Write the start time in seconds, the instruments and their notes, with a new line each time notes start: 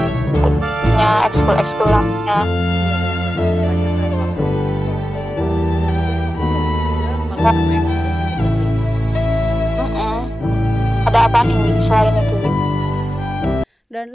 Already playing: bandoneon C#5
0.07 double bass C2, violin C#5, bandoneon E5
0.14 grand piano B1
0.20 grand piano C2
0.27 grand piano C#2
0.33 grand piano D2 D3 F3 A3 D4 A4, double bass D2, string section D4 F4 A4
0.60 bandoneon A4 D5 F5, violin D5
0.82 grand piano A1 A2 F3 A3 D4 A4, double bass A1, string section D4 F4 A4
1.10 violin A#4, bandoneon D5
1.34 grand piano D2 D3 F3 A3 D4 A4, double bass D2, string section D4 F4 A4, bandoneon F4 A4 D5, violin A4
1.84 grand piano A1 A2 F3 A3 D4 A4, double bass A1, string section D4 F4 A4
2.34 grand piano F2 F3 A3 C4 A4, double bass F2, string section C4 F4 A4, violin F5
3.35 grand piano F2 F3 A3 D4 A4, double bass F2, string section D4 F4 A4, violin E5
3.63 violin D5
4.14 violin C5
4.37 double bass G1, grand piano G1 G2 D3 A3 B3, string section B3 G4 A4, violin B4
4.41 grand piano G4
5.14 violin D5
5.36 grand piano E2 E3 G3 A#3, double bass E2, string section A#3 E4 G4, violin A5
5.40 grand piano G4
5.88 violin G5
6.37 double bass D#2, grand piano D#2 D#3 A3 B3 F#4, string section B3 D#4 A4, violin B5
7.37 double bass E2, grand piano E2 D3 E3 G3 A#3, string section G3 D4 E4, violin A5
7.41 grand piano E4
7.88 violin G5
8.37 double bass A1, grand piano A1 A2 C#3 E3 A3, string section A3 C#4 E4, violin E5
8.41 grand piano E4
9.15 violin E5
10.40 double bass A1, grand piano A1 A2 C#3 G3 A3 E4, string section A3 C#4 G4, violin G5
11.42 double bass A1, grand piano A1 A2 D3 F3 A3 E4, string section F3 D4 E4, violin F5
11.68 violin E5
12.19 violin D5
12.42 grand piano G1 G2 D3 G3 B3, double bass G1, string section G3 B3 D4, violin B5
12.46 grand piano G4
13.19 violin G5
13.41 grand piano C2 C3 E3 G3 C4 G4, double bass C2, string section G3 C4 E4, violin E5